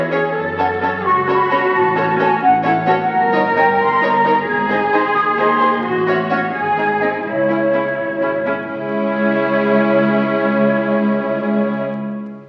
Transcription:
Already playing: E2 E4 C#5
0.11 C#4 G#4 C#5
0.34 F#2 A4
0.57 C#4 A4 C#5 F#5
0.81 C#4 A4 C#5 A5
1.04 C#2 F#4 C#6
1.27 C#4 A4 C#5 B5
1.51 C#4 A4 C#5
1.73 A1 A5
1.95 C#4 A4 C#5
2.18 C#4 A4 C#5 G#5
2.41 A1 C#4 F#5
2.64 C#4 E4 A4 C#5
2.87 C#4 F#4 A4 C#5
3.10 G1 A#4
3.33 D#4 A#4 C#5 D#5
3.56 D#4 A#4 C#5 G5
3.79 G1 C6
4.02 D#4 A#4 C#5 A#5
4.25 D#4 A#4 C#5
4.47 G#1 G#4
4.69 D#4 G#4 C5 G#5
4.93 D#4 G#4 C5 C6
5.15 D#2 D#6
5.38 D#4 G#4 C5 C6
5.61 D#4 G#4 C5
5.84 A1 F#4
6.07 C#4 F#4 C#5 E5
6.30 C#4 F#4 C#5 F#5
6.54 G#1 G#4 G#5
6.77 C4 D#4 G#4
7.01 C4 D#4 G#4 D#5
7.25 C#2 E4 C#5
7.49 C#4 E4 G#4
7.73 C#4 E4 G#4
7.98 G#1
8.22 C#4 E4 G#4
8.46 C#4 E4 G#4
8.70 C#2 C#4 E4 G#4 C#5

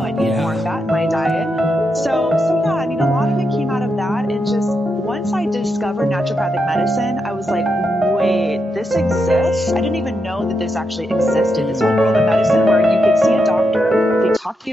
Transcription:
Already playing: F2 C3 F3 A3 C5 F5 A5 A#5 C6
0.02 A3
0.18 A2 C#5
0.38 E3
0.55 C#4
0.72 E4
0.89 E3 E5
1.08 E4
1.25 E3 F#5
1.45 E4
1.58 E5
1.63 E3
1.78 A4
1.97 C#4
2.13 E4 D#5
2.31 E3 E5
2.49 E4
2.65 E3
2.83 E4
3.00 C#3 F5
3.20 G#3
3.36 F4
3.53 G#4
3.71 G#3
3.89 G#4
4.09 G#3
4.27 G#4
4.47 G#3
4.68 C#5
4.86 F4
5.04 G#4
5.24 G#3
5.45 G#4
5.64 G#3
5.82 G#4
5.99 C#3 C#5
6.19 D#5
6.38 F5
6.57 G5
6.74 G#3 C#4 F4 F5
7.47 G#3 C#4 F4 F5
7.66 G5
7.84 F5
8.02 D#5
8.20 G#3 C#4 F4 C#5
8.91 C5
8.96 F2
9.11 A#4
9.30 C5
9.67 A3 C4 F4
10.39 A3 C4 F4
11.10 A3 C4 F4 C#5
11.19 C5
11.28 A#4
11.36 C5
11.81 A2 A4
11.98 C#5
12.15 D#5
12.32 E5
12.50 A3 C#4 E4 C#5
12.67 D#5
12.84 E5
13.03 D#5
13.22 A3 C#4 E4 C#5
13.38 D#5
13.58 C#5
13.75 B4
13.91 A3 C#4 E4 A4
14.10 B4
14.29 A4

